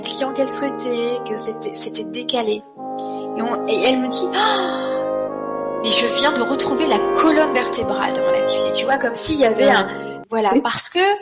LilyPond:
<<
  \new Staff \with { instrumentName = "Flugelhorn" } { \time 3/4 \key aes \major \tempo 4 = 71 aes'4 g'4 r4 | ees''2 f''8 ees''8 | des''4 f''8 ees''8 des''8 des''8 | ees''4. r8 f''4 | }
  \new Staff \with { instrumentName = "French horn section" } { \time 3/4 \key aes \major r2. | aes'4. bes'8 c''4 | des''4. g'4. | c''4. bes'16 g'16 aes'16 bes'16 g'16 aes'16 | }
  \new Staff \with { instrumentName = "Trombone section" } { \time 3/4 \key aes \major bes4 c'8 bes8 ees'8 des'8 | r4 ees'8 des'8 c'8 ees'8 | des'8 f'2~ f'8 | ees'8 c'8 aes2 | }
  \new Staff \with { instrumentName = "Euphonium" } { \time 3/4 \key aes \major bes2~ bes8 r8 | c'8 c'2~ c'8 | bes4 bes2 | c'8 aes4 r8 bes4 | }
  \new Staff \with { instrumentName = "Tuba" } { \clef bass \time 3/4 \key aes \major ees,2~ ees,8 r8 | aes,,2.~ | aes,,2. | aes,,4. r8 des,4 | }
>>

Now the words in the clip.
clients qu'elle souhaitait, que c'était c'était décalé. Et, et, elle me dit, ah, mais je viens de retrouver la colonne vertébrale de mon activité. Tu vois, comme s'il y avait un, voilà, parce que